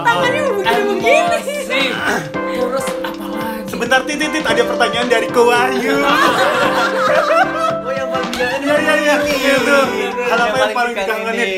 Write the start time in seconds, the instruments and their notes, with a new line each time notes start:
0.19 fm electric piano G3 D4 E4 C5, horn section D4 E4 G4 C5, kick, closed hi-hat
0.47 closed hi-hat
0.64 horn section D4 E4 G4 C5, kick, closed hi-hat
0.73 snare, clap, closed hi-hat
1.00 kick, closed hi-hat
1.17 horn section D4 E4 G4 C5, closed hi-hat
1.27 kick, closed hi-hat
1.54 closed hi-hat
1.71 horn section D4 E4 G4 C5, closed hi-hat
1.80 snare, clap, closed hi-hat
1.98 kick
2.08 closed hi-hat
2.25 closed hi-hat
2.34 fm electric piano G3 D4 E4 B4, horn section D4 E4 G4 C5, kick, closed hi-hat
2.43 fm electric piano C5
2.61 closed hi-hat
2.79 horn section D4 E4 G4 C5, kick, closed hi-hat
2.87 snare, clap, closed hi-hat
3.14 closed hi-hat
3.32 horn section D4 E4 G4 C5, closed hi-hat
3.41 kick, closed hi-hat
3.68 kick, closed hi-hat
3.86 kick, closed hi-hat
3.95 snare, closed hi-hat
4.13 snare
4.21 horn section D4 E4 G4 C5, snare, closed hi-hat
4.40 snare, closed hi-hat
4.48 fm bass D2, fm electric piano G3 D4 E4 C5, horn section E4 G4 C5, soft synth lead D5, kick, closed hi-hat, crash
4.76 closed hi-hat
4.93 fm bass E2, kick, closed hi-hat
5.02 soft synth lead C5, snare, clap, closed hi-hat
5.28 fm bass D2, horn section E4 G4 C5, soft synth lead A4, kick, closed hi-hat
5.47 closed hi-hat
5.55 fm bass D2, horn section E4 G4 C5, soft synth lead G4, kick, closed hi-hat
5.79 soft synth lead B4, closed hi-hat
5.83 soft synth lead A4
6.00 horn section E4 G4 C5, closed hi-hat
6.09 snare, clap, closed hi-hat
6.27 fm bass C2, kick
6.36 fm bass B1, horn section E4 G4 C5, closed hi-hat
6.54 fm bass C2, closed hi-hat
6.62 fm bass D2, fm electric piano G3 D4 E4 C5, horn section E4 G4 C5, soft synth lead C5, kick, closed hi-hat
6.90 closed hi-hat
7.07 fm bass E2, kick, closed hi-hat
7.16 soft synth lead D5, snare, clap, closed hi-hat
7.43 fm bass D2, horn section E4 G4 C5, soft synth lead E5, closed hi-hat
7.61 closed hi-hat
7.70 fm bass D2, kick, closed hi-hat
7.97 kick, closed hi-hat
8.14 horn section E4 G4 C5, kick, closed hi-hat
8.23 snare, clap, closed hi-hat
8.41 fm bass C2, kick
8.51 fm bass F1, closed hi-hat
8.68 fm bass G1, closed hi-hat
8.74 fm bass A1, fm electric piano G3 C4, horn section C4 D4 G4 B4, soft synth lead E5, kick, closed hi-hat
8.78 fm electric piano D4 B4, soft synth lead D5
9.04 closed hi-hat
9.22 fm bass C2, kick, closed hi-hat
9.31 soft synth lead C5, snare, clap, closed hi-hat
9.57 fm bass A1, horn section C4 D4 G4 B4, soft synth lead A4, kick, closed hi-hat
9.76 closed hi-hat
9.84 fm bass A1, horn section C4 D4 G4 B4, soft synth lead G4, kick, closed hi-hat
10.11 soft synth lead B4, closed hi-hat
10.28 horn section C4 D4 G4 B4, closed hi-hat
10.38 snare, clap, closed hi-hat
10.56 fm bass G1, kick
10.64 fm bass F1, horn section C4 D4 G4 B4, closed hi-hat